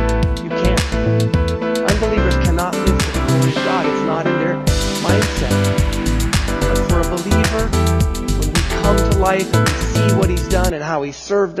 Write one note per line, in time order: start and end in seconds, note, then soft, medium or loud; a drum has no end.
0.00 0.38 A1 loud
0.00 2.13 E3 medium
0.00 0.39 A3 medium
0.00 2.15 A3 medium
0.00 0.39 B3 medium
0.00 2.15 B3 medium
0.00 0.39 E4 medium
0.00 2.15 A4 medium
0.00 0.40 B4 loud
0.00 0.21 A5 medium
0.09 closed hi-hat medium
0.23 kick loud
0.37 closed hi-hat medium
0.50 0.77 A3 medium
0.50 0.77 B3 medium
0.50 0.77 E4 medium
0.50 0.77 B4 medium
0.64 0.75 A1 medium
0.64 closed hi-hat medium
0.78 kick loud
0.78 clap loud
0.92 1.03 A1 loud
0.92 1.19 A3 medium
0.92 1.19 B3 medium
0.92 1.19 E4 medium
0.92 1.19 B4 medium
0.92 closed hi-hat medium
1.06 1.28 A2 loud
1.20 closed hi-hat medium
1.34 1.55 E2 loud
1.34 1.52 A3 medium
1.34 1.52 B3 medium
1.34 1.52 E4 medium
1.34 1.52 B4 loud
1.34 kick loud
1.48 closed hi-hat medium
1.61 1.88 A3 medium
1.61 1.88 B3 medium
1.61 1.88 E4 medium
1.61 1.89 B4 medium
1.75 closed hi-hat medium
1.89 2.11 A1 medium
1.89 kick loud
1.89 clap loud
2.03 2.17 A3 medium
2.03 2.17 B3 medium
2.03 2.17 E4 medium
2.03 2.17 A4 medium
2.03 closed hi-hat medium
2.17 2.60 C2 loud
2.17 4.65 D3 medium
2.17 2.62 G3 medium
2.17 4.65 G3 medium
2.17 2.62 C4 medium
2.17 4.65 C4 medium
2.17 2.62 D4 medium
2.17 4.65 G4 medium
2.17 2.62 C5 loud
2.31 closed hi-hat medium
2.45 kick loud
2.45 noise sweep medium
2.45 shaker medium
2.59 closed hi-hat medium
2.59 shaker medium
2.73 2.99 G3 medium
2.73 3.00 C4 medium
2.73 3.00 D4 medium
2.73 3.00 A4 medium
2.73 open hi-hat medium
2.73 shaker soft
2.87 2.97 C2 medium
2.87 closed hi-hat medium
2.87 shaker medium
3.00 kick loud
3.00 clap loud
3.00 shaker medium
3.14 3.25 C2 loud
3.14 3.41 G3 medium
3.14 3.41 C4 medium
3.14 3.41 D4 medium
3.14 3.41 E4 medium
3.14 closed hi-hat medium
3.14 shaker medium
3.29 3.50 C3 loud
3.29 open hi-hat medium
3.29 shaker medium
3.42 closed hi-hat medium
3.42 shaker medium
3.56 3.74 G3 medium
3.56 3.74 C4 medium
3.56 3.74 D4 medium
3.56 3.74 C5 loud
3.84 4.11 G3 medium
3.84 4.11 C4 medium
3.84 4.11 D4 medium
3.84 4.11 A4 loud
4.25 4.52 G3 medium
4.25 4.52 C4 medium
4.25 4.52 D4 medium
4.25 4.53 C5 medium
4.67 4.89 G1 loud
4.67 6.87 D3 medium
4.67 4.94 G3 medium
4.67 6.87 G3 medium
4.67 4.94 B3 medium
4.67 10.70 B3 medium
4.67 4.94 D4 medium
4.67 6.87 E4 medium
4.67 4.94 E4 medium
4.67 4.94 B4 loud
4.67 kick loud
4.67 crash loud
4.67 downlifter medium
4.67 shaker medium
4.81 closed hi-hat medium
4.81 shaker medium
4.95 open hi-hat medium
4.95 shaker medium
5.09 5.20 G2 medium
5.09 5.36 G3 medium
5.09 5.36 B3 medium
5.09 5.36 D4 medium
5.09 5.36 E4 medium
5.09 5.36 B4 medium
5.09 closed hi-hat medium
5.09 shaker medium
5.23 kick loud
5.23 clap loud
5.23 clap medium
5.23 shaker medium
5.37 5.47 G1 loud
5.37 closed hi-hat medium
5.37 shaker medium
5.50 5.72 G2 loud
5.50 6.13 G3 medium
5.50 6.13 B3 medium
5.50 6.13 D4 medium
5.50 6.13 E4 medium
5.50 6.13 B4 loud
5.50 open hi-hat medium
5.50 shaker medium
5.64 closed hi-hat medium
5.64 shaker medium
5.78 6.00 G1 loud
5.78 kick loud
5.78 shaker medium
5.93 closed hi-hat medium
5.93 shaker medium
6.06 6.28 A1 medium
6.06 open hi-hat medium
6.06 shaker medium
6.20 closed hi-hat medium
6.20 shaker medium
6.34 6.55 G1 loud
6.34 kick loud
6.34 clap loud
6.34 clap medium
6.34 shaker medium
6.48 6.57 G3 medium
6.48 6.57 B3 medium
6.48 6.57 D4 medium
6.48 6.57 E4 medium
6.48 6.57 B4 medium
6.48 closed hi-hat medium
6.48 shaker medium
6.61 6.83 F#1 loud
6.61 6.79 G3 medium
6.61 6.79 B3 medium
6.61 6.80 D4 medium
6.61 6.80 E4 medium
6.61 6.80 B4 loud
6.61 open hi-hat medium
6.61 shaker medium
6.76 closed hi-hat medium
6.76 shaker medium
6.89 7.11 E1 loud
6.89 10.70 E3 medium
6.89 8.82 G3 medium
6.89 7.16 E4 medium
6.89 8.82 G4 medium
6.89 7.16 G4 medium
6.89 7.16 B4 loud
6.89 kick loud
6.89 shaker medium
7.03 closed hi-hat medium
7.03 shaker medium
7.17 open hi-hat medium
7.17 shaker medium
7.31 7.42 E2 loud
7.31 7.58 E4 medium
7.31 7.58 G4 medium
7.31 7.58 B4 medium
7.31 closed hi-hat medium
7.31 shaker medium
7.45 kick loud
7.45 clap medium
7.45 clap loud
7.45 shaker medium
7.59 7.70 E1 loud
7.59 closed hi-hat medium
7.59 shaker medium
7.72 8.02 E2 loud
7.72 8.35 E4 medium
7.72 8.35 G4 medium
7.72 8.35 A4 medium
7.72 open hi-hat medium
7.72 shaker medium
7.87 closed hi-hat medium
7.87 shaker medium
8.00 8.22 E1 loud
8.00 kick loud
8.00 shaker medium
8.15 closed hi-hat medium
8.15 shaker medium
8.28 8.50 G1 medium
8.28 open hi-hat medium
8.28 shaker medium
8.42 closed hi-hat medium
8.42 shaker medium
8.56 8.78 E1 loud
8.56 kick loud
8.56 clap medium
8.56 clap loud
8.56 shaker medium
8.70 8.79 E4 medium
8.70 8.79 G4 medium
8.70 8.79 A4 medium
8.70 closed hi-hat medium
8.70 shaker medium
8.84 9.27 A1 loud
8.84 10.70 A3 medium
8.84 9.39 E4 medium
8.84 9.40 A4 medium
8.84 10.70 A4 medium
8.84 9.40 B4 loud
8.84 open hi-hat medium
8.84 shaker medium
8.98 closed hi-hat medium
8.98 shaker medium
9.12 kick loud
9.12 shaker medium
9.26 closed hi-hat medium
9.26 shaker medium
9.40 open hi-hat medium
9.40 shaker soft
9.53 9.64 A2 medium
9.53 9.80 E4 medium
9.53 9.80 A4 medium
9.53 9.80 B4 medium
9.53 closed hi-hat medium
9.53 shaker medium
9.67 kick loud
9.67 clap medium
9.67 clap loud
9.67 shaker medium
9.81 9.92 A1 loud
9.81 closed hi-hat medium
9.81 shaker medium
9.95 10.17 A2 loud
9.95 10.57 E4 medium
9.95 10.57 A4 medium
9.95 10.58 B4 loud
9.95 open hi-hat medium
9.95 shaker medium
10.09 closed hi-hat medium
10.09 shaker medium
10.23 10.44 B1 loud
10.23 kick loud
10.23 shaker medium
10.37 closed hi-hat medium
10.37 shaker medium
10.51 10.70 A1 medium
10.51 open hi-hat medium
10.51 shaker medium
10.64 closed hi-hat medium
10.64 shaker medium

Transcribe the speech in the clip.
You can't. Unbelievers cannot live for the glory of God. It's not in their mindset. But for a believer, when we come to life and we see what He's done and how He served